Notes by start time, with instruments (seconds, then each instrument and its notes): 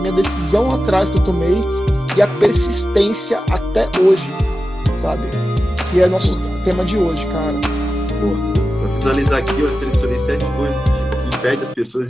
Already playing: 808-style bass D1, fm electric piano D3 C4 F4 G#4 D5, soft synth lead D4, analog synth pad G#4 F5 C6 D6
0.24 808-style bass C2, clap, closed hi-hat
0.66 fm electric piano C3, soft synth lead D4
0.70 fm electric piano C4 D#4 A#4 D5, analog synth pad D#4 A#4, soft synth lead D#4, closed hi-hat
1.17 808-style bass C2, soft synth lead G4, kick, closed hi-hat
1.63 closed hi-hat
1.88 808-style bass C3, kick, closed hi-hat
2.04 soft synth lead E4
2.08 soft synth lead F4, clap, closed hi-hat
2.35 808-style bass D#3
2.55 808-style bass C2, kick, closed hi-hat
3.02 soft synth lead D#4, closed hi-hat
3.48 808-style bass F1, kick, closed hi-hat
3.93 fm electric piano F3 C4 D#4 G4 A4, analog synth pad G4 F5 A5 D#6, clap, closed hi-hat
4.40 808-style bass F1, kick, closed hi-hat
4.84 808-style bass A#1, fm electric piano A#2 A#3 D4 G#4, nylon-string guitar A#2, analog synth pad G#4, kick, closed hi-hat
4.89 fm electric piano C5
4.93 fm electric piano F4
5.32 808-style bass A#2, nylon-string guitar G#3 F4, closed hi-hat
5.57 808-style bass D2, kick, closed hi-hat
5.78 nylon-string guitar G#3, clap, closed hi-hat
6.04 808-style bass A#2
6.24 808-style bass A#1, soft synth lead D4, kick, closed hi-hat
6.71 nylon-string guitar G#3, closed hi-hat
7.17 closed hi-hat
7.63 808-style bass A#1, nylon-string guitar G#3, clap, closed hi-hat
8.09 fm electric piano A#2 A#3 D#4 G#4 A#4, nylon-string guitar D#4, soft synth lead D#4, closed hi-hat
8.53 808-style bass A1, fm electric piano A2 A3 C#4 G4, nylon-string guitar A2, soft synth lead G4, analog synth pad A4 G5 C#6, kick, closed hi-hat
8.58 fm electric piano A4
9.01 nylon-string guitar G3 C#4, closed hi-hat
9.14 closed hi-hat
9.26 808-style bass A1, kick, cross-stick, closed hi-hat
9.37 closed hi-hat
9.47 nylon-string guitar G3, clap, closed hi-hat
9.88 soft synth lead C#5
9.93 808-style bass C2, soft synth lead B4, kick, closed hi-hat
10.39 fm electric piano C3 G3 D4 D#4, nylon-string guitar C3, analog synth pad C5 D5 D6, soft synth lead C5, closed hi-hat
10.43 fm electric piano A#4
10.86 808-style bass C2, nylon-string guitar A#3, kick, closed hi-hat
11.12 cross-stick
11.32 nylon-string guitar D#3, clap, closed hi-hat